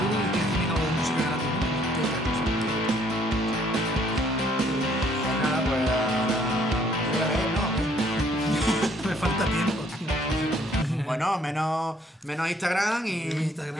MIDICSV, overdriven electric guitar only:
0, 0, Header, 1, 2, 480
1, 0, Start_track
1, 0, Tempo, 425230
1, 857, Time_signature, 4, 2, 24, 8
1, 12215, End_track
2, 0, Start_track
2, 0, Title_t, "Overdriven electric guitar"
2, 0, Program_c, 0, 29
2, 0, Note_on_c, 0, 43, 102
2, 0, Note_on_c, 0, 50, 106
2, 0, Note_on_c, 0, 55, 106
2, 123, Note_off_c, 0, 43, 0
2, 131, Note_off_c, 0, 50, 0
2, 137, Note_on_c, 0, 43, 76
2, 138, Note_off_c, 0, 55, 0
2, 144, Note_on_c, 0, 50, 78
2, 152, Note_on_c, 0, 55, 89
2, 362, Note_off_c, 0, 43, 0
2, 368, Note_off_c, 0, 50, 0
2, 375, Note_on_c, 0, 43, 85
2, 378, Note_off_c, 0, 55, 0
2, 381, Note_on_c, 0, 50, 95
2, 391, Note_on_c, 0, 55, 101
2, 587, Note_off_c, 0, 43, 0
2, 597, Note_off_c, 0, 50, 0
2, 599, Note_off_c, 0, 55, 0
2, 601, Note_on_c, 0, 43, 91
2, 610, Note_on_c, 0, 50, 94
2, 612, Note_on_c, 0, 55, 115
2, 835, Note_off_c, 0, 43, 0
2, 840, Note_off_c, 0, 50, 0
2, 841, Note_off_c, 0, 55, 0
2, 850, Note_on_c, 0, 40, 90
2, 870, Note_on_c, 0, 47, 98
2, 877, Note_on_c, 0, 52, 118
2, 1079, Note_off_c, 0, 40, 0
2, 1092, Note_off_c, 0, 47, 0
2, 1092, Note_on_c, 0, 40, 76
2, 1102, Note_off_c, 0, 52, 0
2, 1106, Note_on_c, 0, 47, 82
2, 1106, Note_on_c, 0, 52, 80
2, 1319, Note_off_c, 0, 40, 0
2, 1328, Note_off_c, 0, 47, 0
2, 1332, Note_on_c, 0, 40, 102
2, 1341, Note_on_c, 0, 47, 93
2, 1342, Note_off_c, 0, 52, 0
2, 1346, Note_on_c, 0, 52, 111
2, 1560, Note_off_c, 0, 40, 0
2, 1571, Note_off_c, 0, 47, 0
2, 1573, Note_on_c, 0, 40, 86
2, 1583, Note_off_c, 0, 52, 0
2, 1584, Note_on_c, 0, 47, 101
2, 1587, Note_on_c, 0, 52, 97
2, 1807, Note_off_c, 0, 40, 0
2, 1820, Note_on_c, 0, 40, 101
2, 1824, Note_off_c, 0, 47, 0
2, 1838, Note_off_c, 0, 52, 0
2, 1838, Note_on_c, 0, 47, 105
2, 1843, Note_on_c, 0, 52, 110
2, 2042, Note_off_c, 0, 40, 0
2, 2055, Note_off_c, 0, 47, 0
2, 2055, Note_on_c, 0, 40, 81
2, 2066, Note_off_c, 0, 52, 0
2, 2068, Note_on_c, 0, 47, 84
2, 2071, Note_on_c, 0, 52, 89
2, 2291, Note_off_c, 0, 40, 0
2, 2299, Note_off_c, 0, 47, 0
2, 2305, Note_on_c, 0, 40, 84
2, 2312, Note_on_c, 0, 47, 101
2, 2320, Note_off_c, 0, 52, 0
2, 2325, Note_on_c, 0, 52, 99
2, 2540, Note_off_c, 0, 40, 0
2, 2543, Note_off_c, 0, 47, 0
2, 2553, Note_on_c, 0, 40, 95
2, 2556, Note_on_c, 0, 47, 97
2, 2557, Note_off_c, 0, 52, 0
2, 2561, Note_on_c, 0, 52, 96
2, 2773, Note_off_c, 0, 47, 0
2, 2775, Note_off_c, 0, 40, 0
2, 2777, Note_on_c, 0, 45, 93
2, 2779, Note_off_c, 0, 52, 0
2, 2783, Note_on_c, 0, 52, 100
2, 2795, Note_on_c, 0, 57, 117
2, 3012, Note_off_c, 0, 45, 0
2, 3018, Note_off_c, 0, 57, 0
2, 3025, Note_on_c, 0, 45, 77
2, 3027, Note_off_c, 0, 52, 0
2, 3032, Note_on_c, 0, 52, 89
2, 3032, Note_on_c, 0, 57, 94
2, 3253, Note_off_c, 0, 45, 0
2, 3266, Note_on_c, 0, 45, 87
2, 3268, Note_off_c, 0, 57, 0
2, 3272, Note_off_c, 0, 52, 0
2, 3276, Note_on_c, 0, 52, 103
2, 3282, Note_on_c, 0, 57, 93
2, 3498, Note_off_c, 0, 45, 0
2, 3512, Note_off_c, 0, 57, 0
2, 3512, Note_on_c, 0, 45, 98
2, 3518, Note_off_c, 0, 52, 0
2, 3522, Note_on_c, 0, 52, 90
2, 3525, Note_on_c, 0, 57, 98
2, 3727, Note_off_c, 0, 45, 0
2, 3737, Note_off_c, 0, 57, 0
2, 3740, Note_on_c, 0, 45, 108
2, 3743, Note_off_c, 0, 52, 0
2, 3747, Note_on_c, 0, 52, 109
2, 3750, Note_on_c, 0, 57, 121
2, 3973, Note_off_c, 0, 45, 0
2, 3987, Note_on_c, 0, 45, 93
2, 3989, Note_off_c, 0, 52, 0
2, 3991, Note_off_c, 0, 57, 0
2, 3994, Note_on_c, 0, 52, 100
2, 4004, Note_on_c, 0, 57, 97
2, 4225, Note_off_c, 0, 45, 0
2, 4237, Note_off_c, 0, 57, 0
2, 4238, Note_on_c, 0, 45, 84
2, 4240, Note_off_c, 0, 52, 0
2, 4244, Note_on_c, 0, 52, 96
2, 4251, Note_on_c, 0, 57, 89
2, 4457, Note_off_c, 0, 45, 0
2, 4471, Note_off_c, 0, 57, 0
2, 4471, Note_on_c, 0, 45, 100
2, 4475, Note_off_c, 0, 52, 0
2, 4480, Note_on_c, 0, 52, 94
2, 4485, Note_on_c, 0, 57, 103
2, 4693, Note_off_c, 0, 45, 0
2, 4700, Note_off_c, 0, 57, 0
2, 4702, Note_on_c, 0, 48, 114
2, 4711, Note_off_c, 0, 52, 0
2, 4715, Note_on_c, 0, 55, 104
2, 4719, Note_on_c, 0, 60, 120
2, 4930, Note_off_c, 0, 48, 0
2, 4940, Note_off_c, 0, 55, 0
2, 4944, Note_off_c, 0, 60, 0
2, 4944, Note_on_c, 0, 48, 85
2, 4954, Note_on_c, 0, 55, 84
2, 4958, Note_on_c, 0, 60, 86
2, 5177, Note_off_c, 0, 48, 0
2, 5186, Note_off_c, 0, 55, 0
2, 5190, Note_on_c, 0, 48, 94
2, 5194, Note_off_c, 0, 60, 0
2, 5199, Note_on_c, 0, 55, 110
2, 5207, Note_on_c, 0, 60, 113
2, 5422, Note_off_c, 0, 48, 0
2, 5429, Note_off_c, 0, 55, 0
2, 5436, Note_on_c, 0, 48, 91
2, 5437, Note_off_c, 0, 60, 0
2, 5443, Note_on_c, 0, 55, 93
2, 5451, Note_on_c, 0, 60, 98
2, 5662, Note_off_c, 0, 48, 0
2, 5665, Note_off_c, 0, 55, 0
2, 5673, Note_off_c, 0, 60, 0
2, 5676, Note_on_c, 0, 48, 110
2, 5679, Note_on_c, 0, 55, 110
2, 5686, Note_on_c, 0, 60, 114
2, 5898, Note_off_c, 0, 48, 0
2, 5900, Note_off_c, 0, 55, 0
2, 5908, Note_off_c, 0, 60, 0
2, 5912, Note_on_c, 0, 48, 83
2, 5914, Note_on_c, 0, 55, 91
2, 5922, Note_on_c, 0, 60, 82
2, 6121, Note_off_c, 0, 48, 0
2, 6130, Note_off_c, 0, 55, 0
2, 6135, Note_off_c, 0, 60, 0
2, 6135, Note_on_c, 0, 48, 97
2, 6144, Note_on_c, 0, 55, 93
2, 6148, Note_on_c, 0, 60, 96
2, 6375, Note_off_c, 0, 48, 0
2, 6386, Note_off_c, 0, 55, 0
2, 6389, Note_on_c, 0, 48, 87
2, 6397, Note_off_c, 0, 60, 0
2, 6400, Note_on_c, 0, 55, 95
2, 6410, Note_on_c, 0, 60, 95
2, 6609, Note_off_c, 0, 48, 0
2, 6614, Note_off_c, 0, 55, 0
2, 6620, Note_off_c, 0, 60, 0
2, 6634, Note_on_c, 0, 45, 105
2, 6634, Note_on_c, 0, 52, 114
2, 6643, Note_on_c, 0, 57, 112
2, 6839, Note_off_c, 0, 45, 0
2, 6853, Note_on_c, 0, 45, 79
2, 6854, Note_off_c, 0, 52, 0
2, 6859, Note_off_c, 0, 57, 0
2, 6868, Note_on_c, 0, 52, 78
2, 6873, Note_on_c, 0, 57, 98
2, 7074, Note_off_c, 0, 45, 0
2, 7082, Note_off_c, 0, 52, 0
2, 7087, Note_on_c, 0, 45, 98
2, 7096, Note_off_c, 0, 57, 0
2, 7096, Note_on_c, 0, 52, 93
2, 7109, Note_on_c, 0, 57, 104
2, 7321, Note_off_c, 0, 45, 0
2, 7332, Note_off_c, 0, 52, 0
2, 7335, Note_on_c, 0, 45, 91
2, 7337, Note_off_c, 0, 57, 0
2, 7346, Note_on_c, 0, 52, 92
2, 7351, Note_on_c, 0, 57, 107
2, 7561, Note_off_c, 0, 45, 0
2, 7570, Note_off_c, 0, 52, 0
2, 7574, Note_on_c, 0, 45, 98
2, 7582, Note_off_c, 0, 57, 0
2, 7584, Note_on_c, 0, 52, 93
2, 7595, Note_on_c, 0, 57, 120
2, 7799, Note_off_c, 0, 45, 0
2, 7808, Note_off_c, 0, 52, 0
2, 7813, Note_on_c, 0, 45, 82
2, 7818, Note_off_c, 0, 57, 0
2, 7821, Note_on_c, 0, 52, 83
2, 7831, Note_on_c, 0, 57, 87
2, 8042, Note_off_c, 0, 45, 0
2, 8054, Note_off_c, 0, 52, 0
2, 8055, Note_on_c, 0, 45, 93
2, 8056, Note_off_c, 0, 57, 0
2, 8068, Note_on_c, 0, 52, 101
2, 8070, Note_on_c, 0, 57, 97
2, 8284, Note_off_c, 0, 45, 0
2, 8295, Note_off_c, 0, 52, 0
2, 8297, Note_on_c, 0, 45, 94
2, 8303, Note_off_c, 0, 57, 0
2, 8309, Note_on_c, 0, 52, 100
2, 8316, Note_on_c, 0, 57, 97
2, 8519, Note_off_c, 0, 45, 0
2, 8525, Note_off_c, 0, 52, 0
2, 8529, Note_off_c, 0, 57, 0
2, 8541, Note_on_c, 0, 45, 115
2, 8550, Note_on_c, 0, 57, 105
2, 8768, Note_off_c, 0, 45, 0
2, 8772, Note_off_c, 0, 57, 0
2, 8795, Note_on_c, 0, 50, 79
2, 8802, Note_on_c, 0, 62, 82
2, 9014, Note_off_c, 0, 50, 0
2, 9018, Note_off_c, 0, 62, 0
2, 9024, Note_on_c, 0, 45, 85
2, 9029, Note_on_c, 0, 57, 97
2, 9249, Note_off_c, 0, 45, 0
2, 9251, Note_off_c, 0, 57, 0
2, 9260, Note_on_c, 0, 50, 99
2, 9268, Note_on_c, 0, 62, 98
2, 9719, Note_off_c, 0, 50, 0
2, 9724, Note_on_c, 0, 45, 92
2, 9727, Note_off_c, 0, 62, 0
2, 9731, Note_on_c, 0, 57, 92
2, 9953, Note_off_c, 0, 45, 0
2, 9962, Note_off_c, 0, 57, 0
2, 9966, Note_on_c, 0, 45, 72
2, 10158, Note_off_c, 0, 45, 0
2, 10210, Note_on_c, 0, 45, 82
2, 10400, Note_off_c, 0, 45, 0
2, 10432, Note_on_c, 0, 43, 91
2, 10447, Note_on_c, 0, 55, 109
2, 10664, Note_on_c, 0, 45, 81
2, 10672, Note_off_c, 0, 43, 0
2, 10676, Note_on_c, 0, 57, 87
2, 10680, Note_off_c, 0, 55, 0
2, 10897, Note_off_c, 0, 45, 0
2, 10911, Note_on_c, 0, 45, 76
2, 10914, Note_off_c, 0, 57, 0
2, 11111, Note_off_c, 0, 45, 0
2, 11388, Note_on_c, 0, 50, 101
2, 11401, Note_on_c, 0, 62, 112
2, 11629, Note_off_c, 0, 50, 0
2, 11633, Note_on_c, 0, 51, 78
2, 11637, Note_off_c, 0, 62, 0
2, 11648, Note_on_c, 0, 63, 114
2, 11868, Note_off_c, 0, 51, 0
2, 11872, Note_on_c, 0, 45, 72
2, 11881, Note_off_c, 0, 63, 0
2, 12073, Note_off_c, 0, 45, 0
2, 12109, Note_on_c, 0, 45, 100
2, 12120, Note_on_c, 0, 57, 109
2, 12215, Note_off_c, 0, 45, 0
2, 12215, Note_off_c, 0, 57, 0
2, 12215, End_track
0, 0, End_of_file